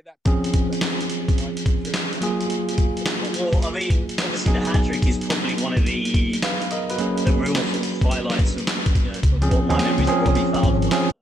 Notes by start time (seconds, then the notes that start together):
0.25 F3 C4 C#4 G#4, kick, closed hi-hat
0.44 closed hi-hat
0.54 kick, closed hi-hat
0.73 closed hi-hat
0.81 snare, clap, closed hi-hat
1.01 closed hi-hat
1.10 closed hi-hat
1.28 kick, closed hi-hat
1.38 closed hi-hat
1.57 closed hi-hat
1.66 kick, closed hi-hat
1.85 closed hi-hat
1.94 snare, clap, closed hi-hat
2.13 closed hi-hat
2.21 F#3 A#3 F4 G#4, closed hi-hat
2.41 closed hi-hat
2.50 closed hi-hat
2.69 closed hi-hat
2.78 kick, closed hi-hat
2.97 closed hi-hat
3.06 snare, clap, closed hi-hat
3.25 closed hi-hat
3.34 closed hi-hat
3.53 kick, closed hi-hat
3.62 closed hi-hat
3.81 closed hi-hat
3.90 kick, closed hi-hat
4.09 closed hi-hat
4.18 snare, clap, closed hi-hat
4.37 closed hi-hat
4.46 F#3 B3 D#4 G#4, kick, closed hi-hat
4.65 closed hi-hat
4.74 kick, closed hi-hat
4.93 closed hi-hat
5.02 kick, closed hi-hat
5.21 closed hi-hat
5.30 snare, clap, closed hi-hat
5.49 closed hi-hat
5.58 closed hi-hat
5.77 kick, closed hi-hat
5.86 closed hi-hat
6.05 closed hi-hat
6.14 kick, closed hi-hat
6.33 closed hi-hat
6.42 B4 F5, snare, clap, closed hi-hat
6.62 closed hi-hat
6.71 A#4 D#5, closed hi-hat
6.90 F#4 B4, closed hi-hat
6.98 F#3 A#3 C#4 G#4, closed hi-hat
7.17 closed hi-hat
7.27 kick, closed hi-hat
7.46 closed hi-hat
7.55 snare, clap, closed hi-hat
7.74 closed hi-hat
7.83 closed hi-hat
8.01 kick, closed hi-hat
8.11 closed hi-hat
8.30 snare, closed hi-hat
8.39 kick, closed hi-hat
8.58 closed hi-hat
8.67 snare, clap, closed hi-hat
8.86 kick, closed hi-hat
8.95 kick, closed hi-hat
9.14 closed hi-hat
9.23 C#2, kick, closed hi-hat
9.42 F3 C4 C#4 G#4, closed hi-hat
9.51 kick, closed hi-hat
9.69 D#2 F3 C4 C#4 G#4, closed hi-hat
9.79 snare, clap, closed hi-hat
9.98 C#2, closed hi-hat
10.07 F3 C4 C#4 G#4, closed hi-hat
10.26 C2, kick, closed hi-hat
10.35 closed hi-hat
10.54 muted fingered electric bass stroke, closed hi-hat
10.63 G#1, kick, closed hi-hat
10.82 closed hi-hat
10.91 F3 C4 C#4 G#4, snare, clap, closed hi-hat